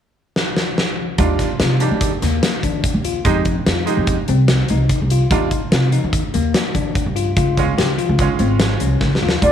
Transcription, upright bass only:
1.19 1.36 D#2 medium
1.60 1.86 C3 medium
1.91 2.08 D#3 medium
2.22 2.39 D#2 medium
2.63 2.81 D#3 medium
2.94 3.20 D#2 medium
3.25 3.59 F2 medium
3.67 3.84 F2 medium
3.97 4.14 F2 medium
4.28 4.62 C2 medium
4.70 4.87 C2 medium
5.02 5.27 C2 medium
5.31 5.48 D#2 loud
5.72 5.98 C3 medium
6.04 6.21 D#3 medium
6.35 6.51 D#2 medium
6.75 6.92 D#3 medium
7.06 7.32 G2 medium
7.37 7.71 C#2 medium
7.79 7.95 C#2 medium
8.09 8.26 C#2 medium
8.40 8.73 G#1 medium
8.81 8.99 C2 medium
9.01 9.20 C#2 medium
9.22 9.41 D#2 medium
9.42 9.52 D#2 medium

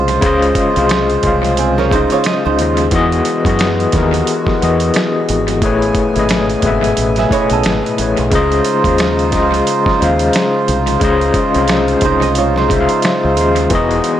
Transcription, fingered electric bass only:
0.00 0.17 C2 medium
0.23 0.51 C#2 loud
0.77 1.16 C2 loud
1.25 2.07 C2 medium
2.46 2.61 C#2 medium
2.61 2.88 D#2 medium
2.93 3.21 E2 loud
3.46 3.85 F#2 medium
3.94 4.22 D#2 medium
4.63 4.90 E2 medium
5.30 5.63 G#1 medium
5.63 5.90 A1 loud
6.16 6.55 G#1 medium
6.64 6.91 G#1 medium
6.98 7.25 A1 medium
7.32 muted fingered electric bass stroke soft
7.51 7.62 B1 medium
7.66 7.81 G#1 medium
7.99 8.15 A1 medium
8.19 8.33 B1 medium
8.33 8.60 C#2 loud
8.85 9.33 D#2 medium
9.33 9.61 C#2 medium
10.02 10.29 D#2 medium
10.69 10.96 C2 medium
11.02 11.30 C#2 loud
11.56 11.95 C2 loud
12.03 12.85 C2 medium
13.25 13.39 C#2 medium
13.39 13.66 D#2 medium
13.72 13.99 E1 loud

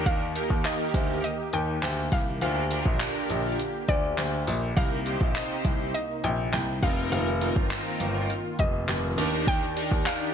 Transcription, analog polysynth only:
0.00 0.24 D4 medium
0.00 0.24 D#4 medium
0.00 0.24 G4 medium
0.00 0.24 A#4 medium
0.36 1.25 A#3 medium
0.36 1.25 D#4 medium
0.36 1.25 G4 medium
0.36 1.25 A#4 medium
2.41 2.64 D4 medium
2.41 2.64 F4 medium
2.41 2.64 G4 medium
2.41 2.64 A#4 medium
2.71 3.60 D4 medium
2.71 3.60 F4 medium
2.71 3.60 G4 medium
2.71 3.61 A#4 medium
4.77 4.99 C4 medium
4.77 4.99 D#4 medium
4.77 4.99 G4 medium
4.77 4.99 A#4 medium
5.06 5.96 C4 medium
5.06 5.96 D#4 medium
5.06 5.96 G4 medium
5.06 5.96 C5 medium
6.83 7.30 C4 medium
6.83 7.30 D#4 medium
6.83 7.30 F4 medium
6.83 7.30 A#4 medium
7.41 8.31 C4 medium
7.41 8.31 D#4 medium
7.41 8.31 F4 medium
7.41 8.31 A#4 medium
9.18 9.65 D4 medium
9.18 9.65 D#4 medium
9.18 9.65 G4 medium
9.18 9.65 A#4 medium
9.76 10.34 D4 medium
9.76 10.34 D#4 medium
9.76 10.34 G4 medium
9.76 10.34 A#4 medium

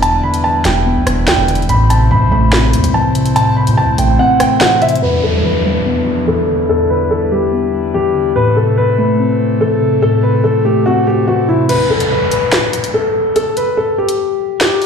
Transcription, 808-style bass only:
0.00 0.20 E1 loud
0.65 0.98 E1 loud
0.96 1.06 E2 loud
1.07 1.29 E1 loud
1.28 1.37 E2 loud
1.38 1.68 E1 loud
1.69 2.12 A1 loud
2.11 2.23 A2 loud
2.21 2.31 A1 loud
2.32 2.75 A1 loud
2.73 2.83 E2 loud
2.84 3.69 C2 loud
3.67 3.84 C3 loud
3.83 3.98 C2 loud
3.98 4.18 A1 loud

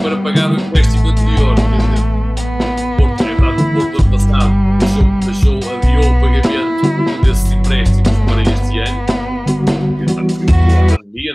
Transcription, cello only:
0.00 0.72 G3 loud
0.76 2.34 A3 loud
2.39 3.21 B3 loud
3.20 4.02 E4 loud
4.01 5.62 G3 loud
5.65 6.45 B3 loud
6.44 7.28 E4 loud
7.26 8.10 F#3 loud
8.08 8.50 A3 loud
8.48 10.09 B3 loud
10.49 10.91 F#4 loud
10.90 10.97 E4 loud

